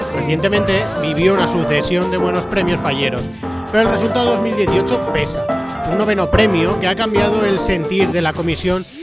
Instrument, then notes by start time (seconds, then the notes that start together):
upright piano
Already playing: C5
0.13 D3 F3 A#3 D4 F4 A#4
0.39 C5
0.55 A1 A2 D5
0.81 E5
0.95 F3 A3 C4 D5
1.22 C5
1.36 A#1 A#2 D4 F4 A#4
1.63 D5
1.77 F3 A3 D4 C5
2.04 A#4
2.18 F1 F2 C4 F4 A4
2.60 C1 C2
3.02 F3 A3 C4
3.43 F1 F2
3.85 G1 G2 G4 B4 D5
4.10 E5
4.26 F3 G3 B3 G4 B4 D5
4.52 C5
4.67 C2 C3 E4 G4 A#4
4.93 D5
5.06 E3 G3 D4 E4 G4 A#4
5.34 D5
5.49 F1 F2 E5
5.75 F5
5.91 F3 A3 C4 E5
6.18 D5
6.33 A1 A2 F4 A4 C5
6.59 A4
6.73 F3 A3 C4 G4
7.02 A4
7.15 A#1 A#2 D4 F4 A#4
7.42 C5
7.57 F3 A3 D4 F4 A#4
7.83 A4
8.00 B1 B2 F3 G#3 D4 G4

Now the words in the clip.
Recientemente vivió una sucesión de buenos premios falleros, pero el resultado 2018 pesa. Un noveno premio que ha cambiado el sentir de la comisión